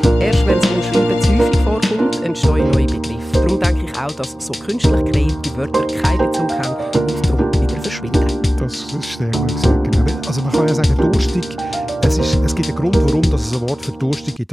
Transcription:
<<
  \new Staff \with { instrumentName = "Felt piano" } { \time 4/4 \key ees \major \tempo 4 = 100 << { r1 | r1 | r4. c'''8 bes''16 g''16 g''16 f''16 ees''16 d''8. | r1 |
r2. r16 g''16 f''16 d''16~ | d''16 r2. r8. | } \\ { <bes d' f' bes'>8. <bes d' f' c''>8. <bes d' f' bes'>8. <bes d' f' bes'>8. r16 <bes d' f' bes'>8. | <bes ees' g' bes'>16 <bes ees' g' c''>4 r16 <bes ees' g' c''>4.~ <bes ees' g' c''>16 r8. | <bes ees' g' bes' c''>4~ <bes ees' g' bes' c''>16 r16 <bes ees' g' c''>8. <bes ees' g' c''>4~ <bes ees' g' c''>16 <bes d' f' bes'>8~ | <bes d' f' bes'>16 <bes d' f' g'>4 r16 <bes d' f' g'>4.~ <bes d' f' g'>16 r8. |
<bes c' d' f' g'>4~ <bes c' d' f' g'>16 r16 <bes d' f' bes'>8. <bes d' f' g'>4. r16 | <bes ees' g' bes'>16 <bes ees' g' c''>4 r16 <bes ees' g' bes'>4.~ <bes ees' g' bes'>16 r8. | } >> }
  \new Staff \with { instrumentName = "Felt piano" } { \clef bass \time 4/4 \key ees \major <bes,, bes,>1 | <ees, ees>1 | <ees, ees>2.~ <ees, ees>8 <d, d>8~ | <d, d>2.~ <d, d>8 <d, d>8~ |
<d, d>2.~ <d, d>8 r8 | <ees, ees>1 | }
  \new Staff \with { instrumentName = "String section" } { \time 4/4 \key ees \major <bes, f d' bes' f''>1 | r1 | r1 | r1 |
r1 | r1 | }
  \new DrumStaff \with { instrumentName = "Drums" } \drummode { \time 4/4 <hh bd>8 <hh bd sn>8 <hh sn>8 hh8 <hh bd>8 <hh bd>8 <hh sn>8 hh8 | <hh bd>8 <hh bd>16 hh16 hh8 <hh bd>16 hh16 <hh bd>8 hh16 hh16 hh8 hh16 hh16 | <hh bd>8 <hh bd>16 hh16 hh8 hh16 hh16 <hh bd>8 hh16 hh16 hh8 hh16 hh16 | <hh bd>8 <hh bd>16 hh16 hh8 <hh bd>16 hh16 <hh bd>8 hh16 hh16 hh8 hh16 hh16 |
<hh bd>8 <hh bd>16 hh16 hh16 hh16 hh16 hh16 <hh bd>8 <hh bd>16 hh16 hh16 hh16 hh16 hh16 | <hh bd>8 <hh bd>16 hh16 hh8 <hh bd>16 hh16 <hh bd>8 hh16 hh16 hh8 hh16 hh16 | }
>>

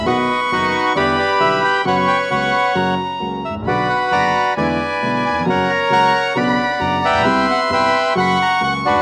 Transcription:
<<
  \new Staff \with { instrumentName = "Violin" } { \time 4/4 \key b \minor \tempo 4 = 133 cis'''2 b''2 | cis'''2 ais''4. r8 | b''2 gis''2 | ais''2 b''4 ais''4 |
c'''2 cis'''2 | }
  \new Staff \with { instrumentName = "Bandoneon" } { \time 4/4 \key b \minor << { fis''8 dis''8 b'4 d''8 d''8 e''8 g''8 | fis''8 g''8 fis''4. r4 e''8 | d''8 fis''8 ais''4 gis''8 r4 gis''8 | fis''8 ais''8 cis'''4 b''8 r4 g''8~ |
g''8 fis''8 g''4 b''8 ais''8 fis''8 b'8 | } \\ { <b' dis''>4 <dis' fis'>4 <g' b'>2 | <b' cis''>4 <b' cis''>4. r4. | <fis' b'>4 <d'' fis''>4 <b' d''>2 | <ais' cis''>4 <fis'' ais''>4 <d'' fis''>4. <b' e''>8~ |
<b' e''>4 <b' e''>4 fis''4. <d' fis'>8 | } >> }
  \new Staff \with { instrumentName = "Grand piano" } { \clef bass \time 4/4 \key b \minor <b,, b, dis fis b fis'>8 r8 <fis,, fis, dis fis b fis'>8 r8 <e, d e g b e'>8 r8 <b,, b, d g b e'>8 r8 | <fis, cis fis b fis'>8 r8 <cis, cis fis b fis'>8 r8 <fis, cis fis ais fis'>8 r8 <cis, cis fis ais fis'>8 r32 gis,,32 a,,32 ais,,32 | <b,, b, d fis b fis'>8 r8 <fis,, fis, d fis b fis'>8 r8 <e, d e gis b e'>8 r8 <b,, b, d gis b e'>8 r32 dis,32 e,32 eis,32 | <fis, cis fis ais fis'>8 r8 <cis, cis fis ais fis'>8 r8 <b,, b, cis fis b d'>8 r8 <fis,, fis, cis fis b d'>8 r32 a,,32 ais,,32 b,,32 |
<c, c g b e'>8 r8 <g,, g, c g b e'>8 r8 <fis, cis fis ais fis'>8 r8 <cis, cis fis ais fis'>8 r32 gis,,32 a,,32 r32 | }
>>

